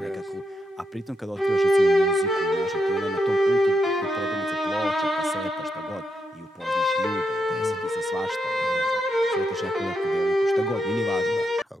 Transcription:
0.00 0.77 G4 medium
1.37 2.24 G4 loud
2.29 2.50 A4 medium
2.52 2.72 A#4 medium
2.74 2.94 G4 medium
2.96 3.16 A4 medium
3.17 3.82 G4 loud
3.83 4.04 F4 medium
4.05 6.15 D#4 loud
6.62 7.01 C5 medium
7.04 7.89 A4 medium
7.88 8.29 A#4 medium
8.29 9.11 C5 medium
9.11 9.32 A#4 loud
9.33 9.54 G4 medium
9.55 9.74 A4 medium
9.75 9.95 F4 medium
9.95 10.76 G4 medium
10.76 11.56 A#4 loud
11.58 11.62 D5 loud

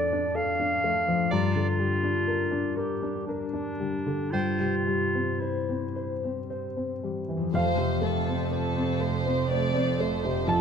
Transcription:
0.00 1.28 F2 soft
0.00 1.35 F2 medium
0.00 0.82 F3 soft
0.00 1.08 F3 soft
0.00 0.58 A3 soft
0.00 0.84 A3 soft
0.00 0.13 D4 soft
0.00 0.34 D4 soft
0.00 0.11 A4 soft
0.00 0.35 A4 soft
0.00 0.37 D5 medium
0.00 2.77 D5 soft
0.12 0.50 D4 soft
0.12 1.36 A4 soft
0.35 2.03 D4 soft
0.35 0.73 A4 soft
0.35 1.32 F5 medium
0.59 1.06 A3 soft
0.59 0.98 D4 soft
0.84 1.36 F3 soft
0.84 1.22 A3 soft
1.08 1.32 F3 soft
1.08 1.36 A3 soft
1.31 4.33 G2 medium
1.31 4.29 G2 soft
1.31 2.78 F4 medium
1.31 1.68 D5 soft
1.31 1.76 A#5 soft
1.56 1.94 D3 soft
1.56 3.80 D3 soft
1.79 2.18 G3 soft
1.79 3.54 G3 soft
2.04 2.42 D4 soft
2.04 3.27 D4 soft
2.28 2.67 A#4 soft
2.28 4.37 A#4 soft
2.51 2.91 D4 soft
2.51 3.02 G4 soft
2.77 3.26 G4 medium
2.77 3.17 A#4 soft
2.77 4.38 D5 soft
3.03 3.43 D4 soft
3.03 5.66 G4 soft
3.27 4.33 D4 medium
3.27 4.38 D4 soft
3.27 3.69 A#4 soft
3.53 4.06 G3 soft
3.53 3.95 D4 soft
3.80 4.38 D3 soft
3.80 4.22 G3 soft
4.06 4.33 D3 soft
4.06 4.86 G3 soft
4.31 7.50 G2 soft
4.31 7.58 G2 soft
4.31 5.41 F4 medium
4.31 4.75 C5 soft
4.31 4.83 G5 soft
4.60 7.58 C3 soft
4.60 4.86 G3 soft
4.87 5.30 G3 soft
4.87 6.76 G3 soft
5.14 6.49 C4 soft
5.14 5.58 C4 soft
5.40 6.49 E4 soft
5.40 5.94 C5 soft
5.40 5.85 C5 soft
5.68 6.12 C4 soft
5.68 6.21 G4 soft
5.95 7.49 C5 soft
5.95 6.39 C5 soft
6.23 6.66 C4 soft
6.23 7.58 G4 soft
6.50 7.45 C4 soft
6.50 6.92 C5 soft
6.77 7.28 G3 soft
6.77 7.19 C4 soft
7.03 7.58 E3 soft
7.03 7.44 G3 soft
7.29 7.54 E3 soft
7.29 7.58 G3 soft
7.37 10.29 F2 soft
7.41 10.61 F3 soft
7.46 10.48 C4 soft
7.51 10.61 F1 soft
7.51 10.61 F2 soft
7.51 10.44 F2 soft
7.51 7.77 A3 soft
7.51 7.77 A4 soft
7.51 10.50 C5 soft
7.51 7.99 C5 medium
7.55 10.44 F5 medium
7.78 8.17 C3 soft
7.78 8.03 C4 soft
7.78 8.03 C5 soft
8.02 8.42 A3 soft
8.02 8.27 A3 soft
8.02 8.51 A4 soft
8.02 8.28 A4 soft
8.27 8.52 C4 soft
8.27 8.68 C4 soft
8.27 8.52 C5 soft
8.52 8.75 A3 soft
8.52 8.75 A4 soft
8.52 9.00 A4 soft
8.52 8.92 C5 soft
8.75 9.01 C4 soft
8.75 9.16 C4 soft
8.75 9.01 C5 soft
9.00 9.26 A3 soft
9.00 9.26 A4 soft
9.00 9.50 C5 medium
9.00 9.41 C5 soft
9.26 9.51 C4 soft
9.26 9.65 C4 soft
9.26 9.50 C5 soft
9.51 9.74 A3 soft
9.51 9.74 A4 soft
9.51 9.90 C5 soft
9.51 9.99 D5 medium
9.75 9.99 C4 soft
9.75 10.14 C4 soft
9.75 9.99 C5 soft
9.99 10.24 A3 soft
9.99 10.39 A3 soft
9.99 10.24 A4 soft
9.99 10.48 C5 soft
10.23 10.48 C3 soft
10.23 10.48 C4 soft
10.23 10.48 C5 soft
10.31 10.61 F2 soft
10.39 10.61 D4 soft
10.44 10.61 F2 soft
10.44 10.61 F4 soft
10.44 10.61 A4 soft
10.44 10.61 A4 medium
10.44 10.61 A5 soft
10.49 10.61 A5 medium

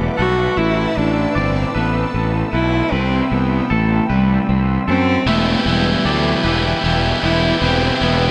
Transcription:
0.00 0.18 E2 medium
0.00 0.95 E3 medium
0.00 0.17 G3 medium
0.00 0.57 B3 medium
0.00 0.17 B4 medium
0.00 2.89 B4 medium
0.00 0.54 E5 medium
0.00 0.55 D6 medium
0.17 0.47 B1 medium
0.17 0.58 G3 medium
0.17 0.59 F#4 loud
0.17 0.57 A4 medium
0.57 0.85 A1 medium
0.57 2.53 A2 medium
0.57 0.99 E4 medium
0.57 1.35 E5 medium
0.57 2.90 A5 medium
0.57 2.90 E6 medium
0.96 1.25 A1 medium
0.96 1.35 E3 medium
0.96 1.38 D4 medium
1.35 1.64 G1 medium
1.35 3.31 E3 medium
1.35 1.76 C4 medium
1.35 1.74 D5 medium
1.75 2.03 A1 medium
1.75 2.52 A3 medium
1.75 2.12 B3 medium
1.75 2.52 B4 medium
2.14 2.42 A1 medium
2.14 2.93 B3 medium
2.53 2.81 B1 medium
2.53 2.93 A3 medium
2.53 2.94 E4 medium
2.53 2.91 B4 medium
2.92 3.20 C2 medium
2.92 4.88 C3 medium
2.92 3.31 C4 medium
2.92 3.70 B4 medium
2.92 5.25 G5 medium
2.92 8.31 E6 medium
3.31 3.60 C2 medium
3.31 3.70 E3 medium
3.31 3.73 B3 medium
3.70 3.99 A1 medium
3.70 6.05 E3 medium
3.70 4.10 A3 medium
3.70 4.09 A4 medium
4.09 4.38 C2 medium
4.09 4.47 G3 medium
4.09 4.87 B4 medium
4.49 4.77 C2 medium
4.49 5.27 C4 medium
4.88 5.16 F#2 medium
4.88 5.28 C4 loud
4.88 5.27 A4 medium
5.26 5.55 E1 medium
5.26 7.23 E2 medium
5.26 5.66 E3 medium
5.26 5.65 A3 medium
5.26 5.66 B3 medium
5.26 5.67 E4 medium
5.26 5.67 G4 medium
5.26 8.31 B4 medium
5.26 6.05 E5 medium
5.26 8.31 G5 medium
5.64 5.94 E1 medium
5.64 7.62 B2 medium
5.64 6.05 E3 medium
5.64 6.05 G3 medium
5.64 6.05 B3 medium
5.64 6.06 E4 medium
5.64 6.06 G4 medium
6.04 6.33 D2 medium
6.04 8.31 E3 medium
6.04 6.44 E3 medium
6.04 6.45 F#3 medium
6.04 6.44 B3 medium
6.04 6.45 E4 medium
6.04 6.44 G4 medium
6.04 6.44 D5 medium
6.43 6.73 E1 medium
6.43 6.83 E3 medium
6.43 7.22 G3 medium
6.43 6.83 B3 medium
6.43 6.84 E4 medium
6.43 6.83 G4 medium
6.43 7.23 B4 medium
6.83 7.12 E1 medium
6.83 7.22 E3 medium
6.83 7.23 B3 medium
6.83 7.23 E4 medium
6.83 7.23 G4 medium
7.23 7.51 E1 medium
7.23 7.61 E3 medium
7.23 8.31 G3 medium
7.23 7.61 B3 medium
7.23 7.62 E4 medium
7.23 7.60 E4 loud
7.23 7.62 G4 medium
7.23 7.62 B4 medium
7.62 7.90 E1 medium
7.62 8.31 E2 medium
7.62 8.00 E3 medium
7.62 8.01 B3 loud
7.62 8.04 C4 medium
7.62 8.01 E4 medium
7.62 8.01 G4 loud
7.62 8.31 B4 medium
8.01 8.29 E1 medium
8.01 8.31 B2 medium
8.01 8.31 E3 medium
8.01 8.31 B3 medium
8.01 8.31 E4 medium
8.01 8.31 G4 medium

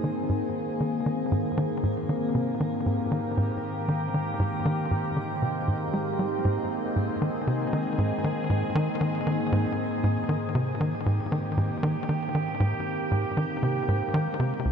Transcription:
0.00 14.61 G#2 medium
0.00 14.61 D#3 medium
0.00 0.12 D#3 medium
0.00 14.61 A#3 medium
0.00 14.61 C4 medium
0.00 2.33 G#4 medium
0.29 0.43 G#2 medium
0.80 1.01 D#3 medium
1.06 1.20 D#3 medium
1.32 1.46 G#2 medium
1.58 1.71 D#3 loud
1.83 1.97 G#2 medium
2.09 2.17 D#3 medium
2.34 2.55 C3 medium
2.34 6.43 G4 medium
2.60 2.74 D#3 medium
2.86 3.00 G#2 medium
3.12 3.20 D#3 medium
3.37 3.51 G#2 medium
3.88 4.09 D#3 medium
4.14 4.28 D#3 medium
4.40 4.53 G#2 loud
4.65 4.79 D#3 loud
4.91 5.05 G#2 medium
5.17 5.25 D#3 medium
5.42 5.63 C3 medium
5.68 5.76 G#2 medium
5.94 6.14 G#3 medium
6.19 6.27 G3 medium
6.45 6.59 G#2 medium
6.45 10.54 G#4 medium
6.96 7.10 G#2 medium
7.22 7.30 D#3 medium
7.47 7.68 C3 medium
7.73 7.87 D#3 medium
7.98 8.12 G#2 medium
8.24 8.33 D#3 medium
8.50 8.64 G#2 medium
8.75 8.89 D#3 loud
9.01 9.22 D#3 medium
9.27 9.41 D#3 medium
9.52 9.66 G#2 loud
10.04 10.18 G#2 medium
10.29 10.37 D#3 medium
10.55 10.76 C3 medium
10.55 14.64 G4 loud
10.81 10.94 D#3 medium
11.06 11.20 G#2 medium
11.32 11.40 D#3 medium
11.57 11.71 G#2 medium
11.83 11.97 D#3 loud
12.09 12.30 D#3 medium
12.35 12.48 D#3 medium
12.60 12.74 G#2 loud
13.11 13.25 G#2 medium
13.37 13.45 D#3 medium
13.63 13.83 C3 medium
13.88 14.02 G#2 medium
14.14 14.28 D#3 loud
14.40 14.53 C3 medium
14.65 14.71 C#2 medium
14.65 14.71 C#3 medium
14.65 14.71 G#3 medium
14.65 14.71 F4 medium
14.65 14.71 G#4 medium

